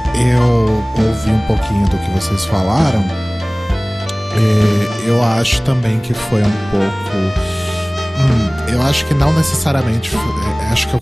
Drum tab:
RD |xxxxxxxxxxxx|xxxxxxxxxxxx|xxxxxxxxxxxx|
SD |---o-----o--|---o-----o--|---o-----o--|
BD |o----oo-----|o-----o-----|o-----o-----|